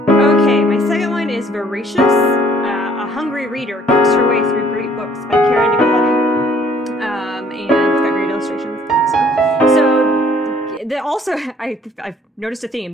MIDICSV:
0, 0, Header, 1, 2, 480
1, 0, Start_track
1, 0, Tempo, 476190
1, 89, Time_signature, 4, 2, 24, 8
1, 10858, End_track
2, 0, Start_track
2, 0, Title_t, "Grand piano"
2, 0, Program_c, 0, 0
2, 0, Control_c, 0, 64, 127
2, 0, Note_on_c, 0, 59, 74
2, 0, Note_on_c, 0, 63, 65
2, 0, Note_on_c, 0, 66, 65
2, 0, Note_on_c, 0, 71, 79
2, 75, Note_on_c, 0, 56, 71
2, 84, Note_on_c, 0, 61, 64
2, 91, Note_on_c, 0, 64, 67
2, 100, Note_on_c, 0, 68, 78
2, 102, Control_c, 0, 64, 0
2, 104, Note_off_c, 0, 59, 0
2, 106, Note_off_c, 0, 71, 0
2, 109, Note_off_c, 0, 63, 0
2, 112, Note_off_c, 0, 66, 0
2, 294, Control_c, 0, 64, 127
2, 1963, Note_off_c, 0, 56, 0
2, 1968, Note_off_c, 0, 61, 0
2, 1971, Note_off_c, 0, 64, 0
2, 1976, Note_off_c, 0, 68, 0
2, 1995, Note_on_c, 0, 58, 74
2, 2003, Note_on_c, 0, 61, 65
2, 2012, Note_on_c, 0, 66, 67
2, 2020, Note_on_c, 0, 68, 78
2, 2021, Control_c, 0, 64, 0
2, 2213, Control_c, 0, 64, 127
2, 3883, Note_off_c, 0, 58, 0
2, 3887, Note_off_c, 0, 61, 0
2, 3892, Note_off_c, 0, 66, 0
2, 3896, Note_off_c, 0, 68, 0
2, 3916, Note_on_c, 0, 58, 76
2, 3923, Note_on_c, 0, 61, 66
2, 3931, Note_on_c, 0, 66, 70
2, 3940, Note_on_c, 0, 68, 80
2, 5346, Note_off_c, 0, 68, 0
2, 5368, Note_on_c, 0, 68, 69
2, 5369, Note_on_c, 0, 78, 71
2, 5596, Note_off_c, 0, 68, 0
2, 5608, Note_on_c, 0, 70, 62
2, 5803, Note_off_c, 0, 58, 0
2, 5807, Note_off_c, 0, 61, 0
2, 5811, Note_off_c, 0, 66, 0
2, 5815, Note_off_c, 0, 78, 0
2, 5835, Note_on_c, 0, 59, 76
2, 5843, Note_on_c, 0, 63, 66
2, 5851, Note_on_c, 0, 66, 70
2, 5860, Control_c, 0, 64, 0
2, 5860, Note_on_c, 0, 71, 78
2, 6058, Control_c, 0, 64, 127
2, 6064, Note_off_c, 0, 70, 0
2, 7723, Note_off_c, 0, 59, 0
2, 7727, Note_off_c, 0, 63, 0
2, 7731, Note_off_c, 0, 66, 0
2, 7736, Note_off_c, 0, 71, 0
2, 7755, Note_on_c, 0, 61, 76
2, 7763, Note_on_c, 0, 64, 68
2, 7770, Note_on_c, 0, 68, 67
2, 7779, Note_on_c, 0, 73, 84
2, 7781, Control_c, 0, 64, 0
2, 7984, Control_c, 0, 64, 127
2, 8968, Note_on_c, 0, 82, 73
2, 9191, Note_off_c, 0, 82, 0
2, 9209, Note_on_c, 0, 80, 73
2, 9432, Note_off_c, 0, 80, 0
2, 9450, Note_on_c, 0, 76, 67
2, 9643, Note_off_c, 0, 61, 0
2, 9647, Note_off_c, 0, 64, 0
2, 9651, Note_off_c, 0, 68, 0
2, 9655, Note_off_c, 0, 73, 0
2, 9672, Note_off_c, 0, 76, 0
2, 9676, Note_on_c, 0, 60, 78
2, 9684, Note_on_c, 0, 63, 70
2, 9693, Note_on_c, 0, 68, 69
2, 9702, Control_c, 0, 64, 0
2, 9702, Note_on_c, 0, 72, 85
2, 9895, Control_c, 0, 64, 127
2, 10858, Note_off_c, 0, 60, 0
2, 10858, Note_off_c, 0, 63, 0
2, 10858, Note_off_c, 0, 68, 0
2, 10858, Note_off_c, 0, 72, 0
2, 10858, End_track
0, 0, End_of_file